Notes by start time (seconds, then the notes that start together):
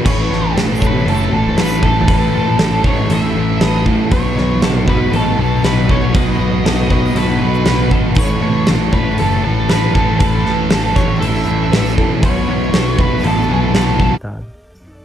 0.05 A1 A2 E3 A3 C#4 A4 B4 C#5, kick, crash
0.30 A1 A3 C#4 A4, snare
0.35 E3
0.55 A1 A2 E3 A3 C#4 A4, snare, open hi-hat
0.59 A4
0.80 C#4 A4 C#5, kick
0.84 E3 A3 B4
1.05 F#1 A2 E3 A3 C#4 A4, open hi-hat
1.09 A4
1.31 A1 E3 A3 C#4 A4
1.56 A1 A2 E3 A3 C#4 B4, snare, open hi-hat
1.60 A4 B4
1.81 E3 A3 A4, kick
1.85 A3 C#4 A4
2.08 A1 A2 E3 A3 C#4 B4, kick, open hi-hat
2.12 A4
2.32 A1 E3 A3 A4
2.36 A3 C#4
2.57 A1 A2 E3 A4, snare, open hi-hat
2.61 A3 C#4 A4
2.83 A1 E3 A3 C#4 A4 C#5, kick
2.87 A3 C#5
3.09 A1 A2 E3 A3 C#4 A4, open hi-hat
3.14 E5
3.35 A1 E3 A3 C#4 A4
3.40 A3
3.60 A1 A2 E3 A3 B4 D#5, snare, open hi-hat
3.65 C#4 A4
3.86 A2 A3 A4, kick
3.90 E3 A3 C#4
4.11 B1 B2 F#3 B3 B4 C#5, kick, open hi-hat
4.15 D#4 F#4
4.38 B1 F#3 B3 D#4 F#4, snare
4.62 B1 B2 F#3 B3 D#4 F#4 A4, snare, open hi-hat
4.86 F#3 B3 D#4 F#4 B4, kick
4.91 B3
5.12 A1 B2 F#3 B3 D#4 A4, open hi-hat
5.16 F#4
5.37 B1 F#3 B3 D#4 F#4
5.41 B3 A4
5.62 B1 B2 F#3 B3 B4, snare, open hi-hat
5.67 D#4 F#4
5.88 F#3 B3 D#4 F#4 A4 C#5, kick
6.14 B1 B2 F#3 B3 D#4 F#4 B4 D#5, kick, open hi-hat
6.38 B1 F#3 B3 D#4 F#4
6.43 B3
6.64 B1 B2 F#3 B3 D#4 F#4 A4, snare, open hi-hat
6.89 B1 B3 D#4 F#4 B4 D#5, kick
6.93 F#3
7.14 B1 B2 F#3 B3 D#4 A4 B4, open hi-hat
7.18 F#4
7.40 B1 F#3 B3 D#4 F#4
7.44 B3
7.65 B1 B2 F#3 B3 D#4 B4, snare, open hi-hat
7.69 F#4
7.90 G#1 F#3 B3 D#4 F#4 A4, kick
7.94 B3
8.15 A1 A2 E3 A3 B4 C#5, kick, open hi-hat
8.20 C#4 A4
8.41 A1 E3 A3 C#4 A4
8.46 A3
8.67 A1 A2 E3 A3 C#4 A4, snare, open hi-hat
8.71 A4
8.92 E3 A3 C#4 A4 B4 C#5, kick
8.97 A3
9.18 F#1 A2 E3 A3 C#4 A4, open hi-hat
9.43 A1 E3 C#4 A4
9.47 A3
9.69 A1 A2 E3 A3 C#4 B4, snare, open hi-hat
9.73 A4
9.94 E3 A3 C#4 A4, kick
10.19 A1 A2 E3 A3 C#4 A4 B4, kick, open hi-hat
10.23 A4
10.45 A1 E3 A3 C#4 A4, snare
10.50 A3
10.70 A1 A2 E3 A3 C#4 A4, snare, open hi-hat
10.96 A1 C#4 A4 C#5, kick
11.00 E3 A3
11.19 A1 A2 E3 A4 E5, open hi-hat
11.24 A3 C#4 A4
11.47 A1 C#4 A4
11.51 E3 A3
11.72 A1 A2 E3 A3 C#4 B4, snare, open hi-hat
11.76 A4
11.97 A2 E3 C#4 A4, kick
12.01 A3
12.23 B1 B2 E3 F#3 B3 E4 F#4 B4 C#5, kick, open hi-hat
12.47 B1 F#3 B3 E4 F#4
12.72 B1 B2 E3 F#3 B3 E4 F#4 A4, snare, open hi-hat
12.98 F#3 B3 E4 F#4 B4, kick
13.24 A1 B2 E3 F#3 B3 E4 F#4 A4, open hi-hat
13.49 B1 F#3 B3 E4 F#4 A4
13.74 B1 B2 E3 F#3 B3 E4 F#4 B4, snare, open hi-hat
14.00 F#3 B3 E4 F#4 A4, kick